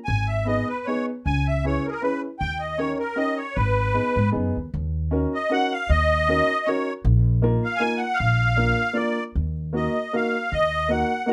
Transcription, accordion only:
0.05 G#5
0.28 E5
0.47 D#5
0.68 B4
0.86 C#5
1.26 G#5
1.47 E5
1.66 C#5
1.87 G#4 A#4
1.93 A#4
2.02 B4
2.39 G5
2.60 D#5
2.78 C#5
2.99 A#4
3.17 D#5
3.37 C#5
3.55 B4
5.34 D#5
5.52 F#5
5.72 F5
5.90 D#5
6.65 C#5
7.64 F5
7.77 G#5
7.97 F#5
8.14 F5
8.95 D5
9.76 D#5
10.15 F5
10.53 D#5
10.91 F#5

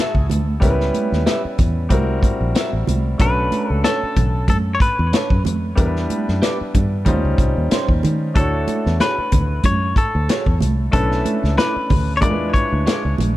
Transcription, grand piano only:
Already playing: F#3 A3 C#4 E4 A4
0.60 G3 B3 C#4 E4 A#4
0.70 B4
1.89 G3 C4 E4 F#4 A#4
3.18 A3 C#4 D4 F#4 B4
5.75 G3 B3 D4 E4 A#4
5.86 B4
7.05 G3 C#4 D#4 F4 C5
8.34 A3 D4 E4 F#4 C#5
10.92 A3 C#4 D4 E4 B4
12.21 G#3 D4 E4 F4 A#4
12.30 B4

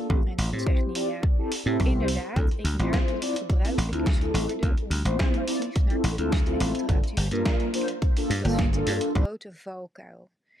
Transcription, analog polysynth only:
0.09 C4 E4 G4 A4
0.52 C4 E4 G4 C5
0.95 C4 E4 G4 D5
1.38 C4 E4 G4 A4
1.65 C4 E4 G4 A4
1.94 C4 E4 G4 C5
2.36 C4 E4 F4 A4
2.79 C4 E4 F4 C5
3.21 C4 E4 F4 D5
3.63 C4 E4 F4 A4
3.92 C4 E4 F4 A4
4.21 C4 E4 F4 A4
4.62 C4 E4 F4 A4
5.05 C4 E4 F4 C5
5.47 C4 E4 F4 D5
5.90 C4 E4 F4 A4
6.18 C4 E4 F4 A4
6.46 C4 E4 F4 A4
6.89 A#3 D4 F4 A4
7.31 A#3 D4 F4 A#4
7.73 A#3 D4 F4 C5
8.16 A#3 D4 F4 A4
8.45 A#3 D4 F4 A4
8.73 A#3 D4 F4 A4
9.16 C4 E4 G4 A4

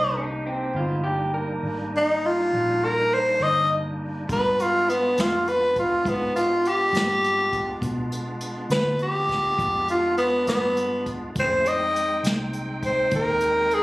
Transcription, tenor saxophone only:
Already playing: D#5
1.96 D#4
2.26 F4
2.85 A#4
3.14 C5
3.43 D#5
4.32 B4
4.61 F4
4.90 B3
5.21 F4
5.49 B4
5.79 F4
6.09 B3
6.36 F4
6.68 G4
8.72 B4
9.02 G4
9.90 F4
10.17 B3
10.48 B3
11.39 C5
11.68 D#5
12.86 C5
13.15 A#4
13.74 G#4

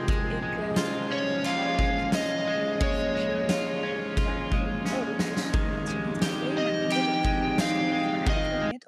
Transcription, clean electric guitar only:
Already playing: C4
0.09 G#3
0.42 G#3
0.77 F4
1.10 C#4
1.44 F4
1.79 G#3
2.13 C#4
2.47 G#3
2.81 G#3
3.15 G#3
3.50 F4
3.83 C#4
4.17 F4
4.51 G#3
4.85 C#4
5.20 G#3
5.54 D#3
5.87 G#3
6.22 G4
6.56 C4
6.90 G4
7.25 G#3
7.59 C4
7.93 G#3
8.27 D#3
8.61 G#3

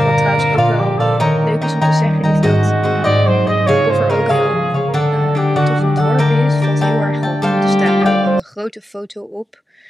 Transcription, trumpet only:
Already playing: A#4
0.56 F4
0.79 G4
0.99 A4
1.19 A#4
2.43 F#4
3.04 D5
3.27 C5
3.47 D#5
3.66 C#5
3.90 C5
4.11 A#4
4.30 G#4
4.88 A#4
4.95 A4
5.38 G4
5.58 F#4
5.81 G4
6.00 A4
6.20 A#4
7.41 G4
8.03 D5
8.26 C5

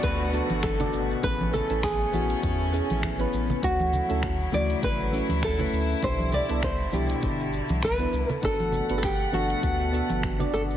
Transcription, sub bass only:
0.03 D2
0.50 G1
0.93 G1
1.23 A1
1.70 A1
2.13 A1
2.43 E2
2.90 A1
3.33 A1
3.63 D2
4.10 D2
4.53 D2
4.83 A1
5.30 D2
5.73 D2
6.03 C2
6.50 C2
6.93 C2
7.23 G1
7.69 C2
8.13 C2
8.43 G1
8.90 G1
9.33 G1
9.63 D2
10.10 G1
10.53 G1

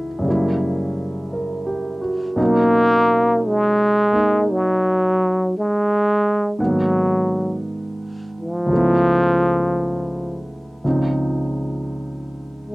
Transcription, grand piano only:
Already playing: C#2 C#3 E3 B3 D#4 E4 G#4
0.19 F#2 C#3
0.25 G3 A#3
0.30 E4
1.33 A#4
1.66 G4
2.01 F#4
2.36 B2 F#3 A#3 C#4 D#4
4.12 A#3 D#4
6.59 G#2 D#3 A#3 B3 F#5
8.66 C#2 C#3
8.71 F3 A3 B3
8.77 E4
10.84 C#2 C#3 F3 C4 D#4

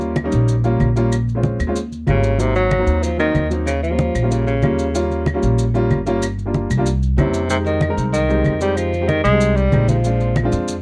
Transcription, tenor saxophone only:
2.09 C#3
2.40 C3
2.55 F#3
3.03 F3
3.19 D#3
3.67 C#3
3.83 F3
4.31 C#3
4.47 C#3
7.18 C3
7.51 C3
7.65 D#3
8.13 D#3
8.62 G3
8.77 F3
9.08 D#3
9.24 G#3
9.56 G3
9.89 F3

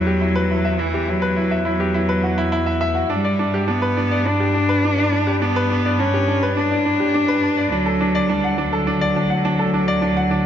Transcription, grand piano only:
Already playing: E4 G4 B4 E5
0.07 G4
0.21 E4
0.35 B4
0.51 E4
0.65 E5
0.79 E4
0.94 G4
1.08 E4
1.22 B4
1.36 E4
1.51 E5
1.65 E4
1.80 G4
1.94 E4
2.09 B4
2.23 F#4
2.38 E4
2.52 E4
2.66 E5
2.81 E5
2.95 F#4
3.10 D4
3.25 D5
3.39 D4
3.54 G4
3.68 D4
3.82 B4
3.97 D4
4.11 D5
4.26 D4
4.40 G4
4.54 D4
4.69 B4
4.84 D4
4.98 D5
5.12 D4
5.27 G4
5.42 D4
5.56 B4
5.70 D4
5.85 D5
5.99 D4
6.14 G4
6.28 D4
6.43 B4
6.57 D4
6.71 D5
6.85 D4
7.00 G4
7.14 D4
7.28 B4
7.43 D4
7.58 D5
7.72 D4
7.86 A4
8.01 D4
8.15 D5
8.30 D4
8.44 F#5
8.58 D4
8.73 A4
8.87 D4
9.01 D5
9.16 D4
9.30 F#5
9.45 D4
9.59 A4
9.74 D4
9.88 D5
10.02 D4
10.17 F#5
10.31 D4

